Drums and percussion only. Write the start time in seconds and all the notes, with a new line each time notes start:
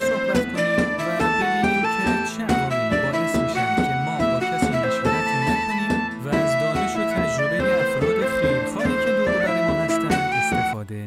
0.13 riq, frame drum
0.35 riq, frame drum
0.57 riq, frame drum
0.78 riq, frame drum
1.21 riq, frame drum
1.42 frame drum
1.63 riq, frame drum
2.06 riq, frame drum
2.28 frame drum
2.49 riq, frame drum
2.71 frame drum
2.92 frame drum
3.34 riq, frame drum
3.56 frame drum
3.77 riq, frame drum
4.20 riq, frame drum
4.62 riq, frame drum
4.84 frame drum
5.05 riq, frame drum
5.47 riq, frame drum
5.90 riq, frame drum
6.11 riq
6.32 frame drum
6.75 frame drum
7.17 frame drum
7.59 frame drum
8.02 frame drum
8.44 frame drum
8.85 frame drum
9.27 frame drum
9.68 frame drum
10.10 frame drum
10.52 frame drum